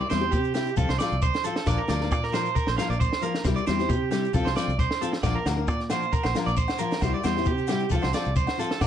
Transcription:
0.10 E2 G3 C4 E4 G4 C5, snare, shekere
0.21 C4 G4
0.31 C3 G4, kick, shekere
0.44 shekere
0.54 C4 E4 G4, muted steel-string acoustic guitar stroke, snare, shekere
0.66 shekere
0.77 C2 F3 C4 F4 A4, muted steel-string acoustic guitar stroke, kick, shekere
0.88 C2 C5, snare, shekere
0.99 F3 C4 F4 A4 D5, snare, shekere
1.11 C2, shekere
1.22 C5, kick, shekere
1.34 snare, shekere
1.43 F3 C4 F4 A4, shekere
1.56 A4, snare, shekere
1.66 A#1 F3 A#3 D4 A#4 D5, kick, snare, shekere
1.78 A#4
1.88 D2 F3 A#3 D4 A#4 D5, snare, shekere
2.01 A#3 D4 A#4, snare
2.12 A#2 D5, kick, shekere
2.23 A#4, snare
2.32 F3 A#3 D4 A#4 C5, snare, shekere
2.46 shekere
2.55 A#4, kick, shekere
2.67 A#1 C5, snare, shekere
2.78 F3 A#3 D4 A#4 F5, snare, shekere
2.90 A#1 D5, shekere
3.00 C5, kick, shekere
3.13 snare, shekere
3.21 F3 A#3 D4 A#4, shekere
3.35 snare, shekere
3.44 C2 G3 C4 E4 G4, muted clean electric guitar stroke, kick, snare, shekere
3.56 D5, shekere
3.67 E2 G3 C4 E4 G4 C5, snare, shekere
3.79 C4 E4 G4, snare, shekere
3.89 C3 G4, kick, shekere
4.11 G3 C4 E4 G4, snare, shekere
4.24 shekere
4.33 C2 F3 C4 F4 A4, kick, shekere
4.45 C2 C5, snare, shekere
4.56 F3 C4 F4 A4 D5, snare, shekere
4.68 C2, shekere
4.79 C5, kick, snare, shekere
4.91 snare
5.01 F3 C4 F4 A4, shekere
5.13 muted clean electric guitar stroke, snare, shekere
5.23 A#1 F3 A#3 D4 A#4 D5, kick, snare, low agogo, shekere
5.35 A#4
5.46 D2 F3 A#3 D4 A#4, muted clean electric guitar stroke, snare, low agogo, shekere
5.57 A#3 D4 A#4
5.68 A#2 D5, kick, shekere
5.80 snare, shekere
5.90 F3 A#3 D4 A#4 C5, snare, low agogo, shekere
6.02 shekere
6.12 A#4, kick, shekere
6.23 A#1 C5, snare, low agogo, shekere
6.35 F3 A#3 D4 A#4, snare, shekere
6.46 A#1 D5, shekere
6.57 C5, kick, shekere
6.68 snare, low agogo, shekere
6.78 F3 A#3 D4 A#4, shekere
6.91 snare, shekere
7.01 C2 G3 E4 G4 C5, muted steel-string acoustic guitar stroke, kick, snare, low agogo, shekere
7.14 D5
7.24 E2 G3 C4 E4 G4 C5, snare, low agogo, shekere
7.37 C4 E4 G4, snare
7.46 C3 G4, kick, shekere
7.58 shekere
7.67 G3 C4 G4, snare, low agogo, shekere
7.71 E4 G4
7.79 shekere
7.90 C2 F3 C4 A4, kick, shekere
7.94 F4 A4
8.02 C2 C5, snare, low agogo, shekere
8.13 F3 C4 F4 A4 D5, snare, shekere
8.24 C2, shekere
8.36 C5, kick, shekere
8.47 snare, low agogo, shekere
8.57 F3 C4 F4 A4, shekere
8.71 A4, snare, shekere
8.81 A#1 F3 A#3 D4 A#4 D5, kick, snare, low agogo, shekere

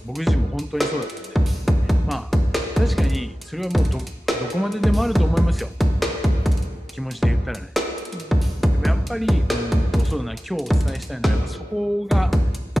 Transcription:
0.15 closed hi-hat
0.27 kick
0.59 closed hi-hat
0.80 finger snap, snare, closed hi-hat
1.02 closed hi-hat
1.10 closed hi-hat
1.17 closed hi-hat
1.24 closed hi-hat
1.36 kick
1.46 open hi-hat
1.68 kick, closed hi-hat
1.89 kick, closed hi-hat
2.11 closed hi-hat
2.33 kick, closed hi-hat
2.54 finger snap, snare, closed hi-hat
2.76 kick, closed hi-hat
2.98 kick, closed hi-hat
3.04 closed hi-hat
3.10 closed hi-hat
3.15 closed hi-hat
3.41 closed hi-hat
3.63 closed hi-hat
3.71 closed hi-hat
3.75 kick, closed hi-hat
3.85 closed hi-hat
3.92 closed hi-hat
3.99 closed hi-hat
4.07 closed hi-hat
4.28 finger snap, snare, closed hi-hat
4.50 closed hi-hat
4.72 closed hi-hat
4.83 kick, closed hi-hat
4.94 open hi-hat
5.15 kick, closed hi-hat
5.37 kick, closed hi-hat
5.59 closed hi-hat
5.81 kick, closed hi-hat
6.02 finger snap, snare, closed hi-hat
6.24 kick, closed hi-hat
6.46 kick, closed hi-hat
6.52 closed hi-hat
6.57 closed hi-hat
6.62 closed hi-hat
6.89 closed hi-hat
7.11 closed hi-hat
7.23 kick
7.55 closed hi-hat
7.76 finger snap, snare, closed hi-hat
7.98 closed hi-hat
8.05 closed hi-hat
8.12 closed hi-hat
8.20 closed hi-hat
8.31 kick
8.42 open hi-hat
8.63 kick, closed hi-hat
8.85 kick, closed hi-hat
9.07 closed hi-hat
9.28 kick, closed hi-hat
9.50 finger snap, snare, closed hi-hat
9.72 kick, closed hi-hat
9.94 kick, closed hi-hat
10.00 closed hi-hat
10.05 closed hi-hat
10.10 closed hi-hat
10.37 closed hi-hat
10.59 closed hi-hat
10.66 closed hi-hat
10.70 kick, closed hi-hat
10.81 closed hi-hat
10.88 closed hi-hat
10.95 closed hi-hat
11.02 closed hi-hat
11.24 kick, snare
12.11 kick, closed hi-hat
12.33 kick, closed hi-hat
12.55 closed hi-hat
12.76 kick, closed hi-hat

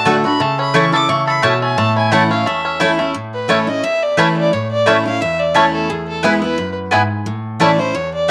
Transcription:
Already playing: A2 A3 D4 F#4
0.05 D3 A3 D4 F#4 A4 D5 F#5
0.24 D4 F#4 B5
0.40 C#3 A3 A5
0.59 C#4 B5
0.74 E3 A3 C#4 E4 C#5 A5 C#6
0.92 C#4 E4 A4 D6
1.09 C#3 A3 C#6
1.27 A4 B5
1.42 B2 A3 C#4 E4 C#5 A5
1.62 A3 G#5
1.78 A2 A3 A5
1.96 E4 G#5
2.12 E3 A3 C#4 E4 C#5 F#5 A5
2.30 C#4 E4 F5
2.46 E2 A3 E5
2.65 C#4
2.80 E3 A3 C#4 E4 C#5 A5
2.99 A3 C#4 E4
3.14 A2
3.34 B4
3.48 E3 A3 C#4 E4 C#5 A5
3.67 C#4 E4 D#5
3.84 E2 E5
4.02 D5
4.17 E3 A3 C#4 E4 B4 C#5 A5
4.37 D5
4.53 A2 C#5
4.71 D5
4.86 E3 A3 C#4 E4 C#5 E5 A5
5.05 C#4 E4 F5
5.21 E2 E5
5.39 D5
5.54 E3 A3 C#4 E4 C#5 A5
5.73 A4
5.89 E2 G#4
6.08 A4
6.23 E3 G#3 B3 E4 B4 G#5
6.42 B3 E4 B4
6.58 F#2
6.91 G#2 B3 E4 B4 G#5
7.26 A2
7.60 E3 A3 C#4 E4 C#5 D5 A5
7.79 C#4 E4 C5
7.95 E2 C#5
8.14 D5

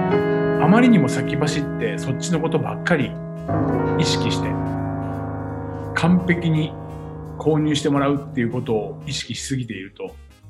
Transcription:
Already playing: C#3 D#3 E3 F#3 C#4 D#4 E4 F#4
0.11 C#3 E3 G#3 G#4
3.48 G#1
3.54 D#2
3.59 C#3
3.63 G#3
3.69 B3
3.74 F#4
3.79 A#4

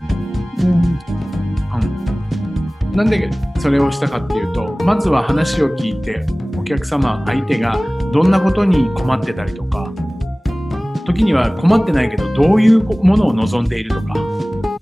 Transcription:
Already playing: A#4 G5 G#5 C6
0.09 G#1 G3 A#3 C4 F4, kick, closed hi-hat, high conga
0.34 G#1, kick, snare, closed hi-hat, low conga
0.47 muted fretless electric bass stroke, low conga
0.58 G#1 G3 A#3 C4 F4, snare, closed hi-hat
0.73 high conga, low conga
0.83 C2, kick, snare, closed hi-hat
0.97 muted fretless electric bass stroke
1.07 G#1 G3 A#3 C4 D#4, closed hi-hat, low conga
1.22 low conga
1.32 G1, closed hi-hat, high conga, low conga
1.57 G1, kick, closed hi-hat
1.70 low conga
1.81 C2 G3 A#3 C4 F4, kick, closed hi-hat, high conga
2.06 G#1, kick, closed hi-hat, low conga
2.20 low conga
2.31 G#2 G3 A#3 C4 D#4, snare, closed hi-hat
2.45 high conga
2.56 D#2, kick, closed hi-hat
2.81 G#1 G3 A#3 C4 D#4, kick, high tom
2.93 kick, low conga
3.06 C2 G#5, snare, high conga, low conga
3.18 mid tom
3.31 F5, snare
3.43 kick
3.54 C#2 F3 A#3 C4 D#4 F4, kick, closed hi-hat, high conga, low conga
3.68 low conga
3.79 G#4, closed hi-hat, low conga
3.93 C#3
4.05 F3 A#3 C4 D#4, snare, closed hi-hat
4.17 C2, high conga
4.30 A#4, kick, closed hi-hat
4.42 F2
4.55 F3 A#3 C4 D#4, kick, closed hi-hat
4.67 muted fretless electric bass stroke, low conga
4.79 G#1 A#4, closed hi-hat, high conga
5.04 C#2, kick, closed hi-hat, low conga
5.28 C2 G3 A#3 C4 D#4 C5, kick, closed hi-hat, high conga, low conga
5.42 low conga
5.53 kick, closed hi-hat, low conga
5.66 C3
5.79 G3 A#3 C4 D#4, snare, closed hi-hat
5.91 A#1, high conga
6.03 kick, closed hi-hat
6.15 D#2
6.28 G3 A#3 C4 F4, kick, closed hi-hat
6.40 muted fretless electric bass stroke, low conga
6.53 G2, closed hi-hat, high conga
6.77 C2, kick, closed hi-hat, low conga
7.01 G#1 G3 A#3 C4 D#4 G4, kick, closed hi-hat, high conga, low conga
7.15 low conga
7.27 G#4, closed hi-hat, low conga
7.38 G#2
7.50 G3 A#3 C4 D#4, snare, closed hi-hat
7.62 G1, high conga
7.74 A#4, kick, snare, closed hi-hat
7.87 C2
7.99 G3 A#3 C4 D#4, kick, closed hi-hat
8.12 muted fretless electric bass stroke, low conga
8.23 D#2 C5, closed hi-hat, high conga
8.49 G#1, kick, closed hi-hat, low conga
8.73 G#1 F#3 A#3 C4 F4 A#4, kick, closed hi-hat, high conga, low conga
8.98 kick, closed hi-hat, low conga
9.11 G#2
9.22 F#3 A#3 C4 F4, snare, closed hi-hat
9.36 F#1, high conga, low conga
9.47 kick, snare, closed hi-hat, low conga
9.60 C2
9.72 F#3 A#3 C4 G#4, kick, closed hi-hat, low conga
9.85 low conga
9.96 D#2 G#5, closed hi-hat, high conga, low conga
10.10 low conga
10.20 C2 F5, kick, closed hi-hat
10.45 C#2 F3 A#3 C4 D#4 F4, kick, closed hi-hat, high conga, low conga
10.59 low conga
10.70 G#4, snare, closed hi-hat, low conga
10.83 C#3
10.94 F3 A#3 C4 D#4, snare, closed hi-hat
11.07 C2 G4, high conga
11.19 A#4, kick, closed hi-hat
11.32 F2
11.44 F3 A#3 C4 D#4, kick, closed hi-hat
11.57 low conga
11.69 G#1 A#4, snare, closed hi-hat, high conga
11.93 C#2, kick, snare, closed hi-hat, low conga
12.17 C2 G3 A#3 C4 D#4 C5, kick, closed hi-hat, high conga, low conga
12.42 kick, closed hi-hat, low conga
12.55 C3
12.66 G3 A#3 C4 D#4, snare, closed hi-hat
12.79 A#1, high conga
12.92 kick, closed hi-hat
13.04 D#2
13.16 G3 A#3 C4 D#4, kick, closed hi-hat
13.30 low conga
13.41 G2, snare, closed hi-hat, high conga
13.66 A1, kick, closed hi-hat, low conga
13.89 G#1 G3 A#3 C4 D#4 G4, kick, closed hi-hat, high conga, low conga
14.04 low conga
14.15 A#4, closed hi-hat, low conga
14.26 G#2
14.39 G3 A#3 C4 F4, snare, closed hi-hat
14.51 G1, high conga
14.63 G#4, kick, closed hi-hat

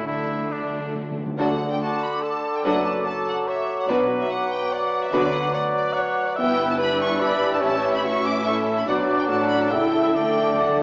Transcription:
0.07 D2 D3 A3 D4 E4 E5
0.16 D3
0.32 D3
0.40 D3
0.47 D3 A3
0.51 D4 D5
0.63 D3
0.70 D3
0.79 D3
0.87 D3
0.95 D3
1.03 D3
1.11 D3
1.18 D3
1.26 D3
1.38 D2 D3 F#3 A3 D4 F#4 A4 F#5 D6
1.71 G5
1.81 F#4 A5
2.02 B5
2.23 A4 A5
2.56 G5
2.64 F#1 F#2 F#3 A3 D4 F#4 A4 B4 F#5
2.85 A5
3.05 A4 A5
3.27 F#5
3.48 C#5 E5
3.79 F#5
3.88 B1 B2 F#3 B3 D4 F#4 B4 D5 D6
4.21 E5
4.30 F#5
4.51 G5
4.73 D5 F#5
5.04 E5
5.13 D2 D3 F#3 B3 D4 F#4 B4 D5
5.35 F#5
5.54 D5 F#5
5.77 D5
5.93 C#5 F#5
6.27 D5
6.36 G1 G2 E3 B3 E4 G4 B4 E5 G5 E6
6.71 A5
6.78 D4 G4 B4 B5
7.02 C#6
7.19 E4 G4 D5 B5
7.53 A5
7.60 A1 A2 E3 C#4 E4 C#5 E5 A5
7.94 B5
8.03 C#4 F#4 C#6
8.25 D6
8.45 E4 A4 E5 C#6
8.77 B5
8.86 B1 B2 F#3 D4 F#4 B4 D5 F#5 D6
9.19 G5
9.28 A1 A2 F#3 D4 F#4 A4 D5 F#5 A5
9.49 B5
9.60 A5
9.71 C#2 C#3 A3 E4 A4 E5 G5 E6
10.04 E5
10.15 D2 D3 A3 D4 A4 D5 G5 D6
10.22 D3
10.31 D3
10.46 D3
10.54 D3
10.59 D3 A3 D4 D5 F#5
10.69 D3
10.77 D3

